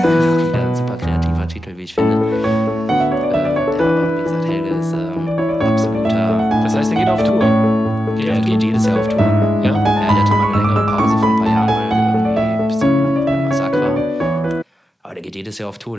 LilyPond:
<<
  \new Staff \with { instrumentName = "Grand piano" } { \time 4/4 \key a \major \tempo 4 = 132 << { b'2. r4 | a'8. b'16 cis''4 fis''16 e''16 cis''16 d''16 e''16 d''16 cis''16 a'16 | b'2.~ b'16 d''16 cis''16 d''16 | cis''8. d''16 e''8. fis''16 gis''4 fis''16 e''16 d''8 |
cis''2.~ cis''16 b'16 cis''16 d''16 | e''4~ e''16 fis''16 gis''16 a''16 b''8 b''16 cis'''16 e'''16 d'''16 e'''16 d'''16 | cis'''16 a''16 b''8 a''16 fis''16 gis''8 fis''8. d''16 e''4 | cis''8. d''16 e''8 cis''8 b'16 cis''16 d''8 cis''8 b'8 | } \\ { r1 | <cis' e'>2 <b fis'>2 | <d' e'>1 | <cis' e'>2 <d' e'>2 |
<cis' e'>1 | <d' e'>1 | <cis' e'>1 | <cis' e'>2 <b fis'>4 <b e'>4 | } >> }
  \new Staff \with { instrumentName = "Grand piano" } { \clef bass \time 4/4 \key a \major <e b e'>4 b,4 e,4 r4 | a,8 a8 a,8 a8 d8 d'8 d8 d'8 | e8 e'8 e8 e'8 e8 e'8 e8 e'8 | a,8 a8 a,8 a8 a,8 a8 a,8 a8 |
a,8 a8 a,8 a8 a,8 a8 a,8 a8 | gis,8 gis8 gis,8 gis8 gis,8 gis8 gis,8 gis8 | a,8 a8 a,8 a8 a,8 a8 a,8 a8 | cis8 cis'8 cis8 cis'8 d8 d'8 e8 e'8 | }
>>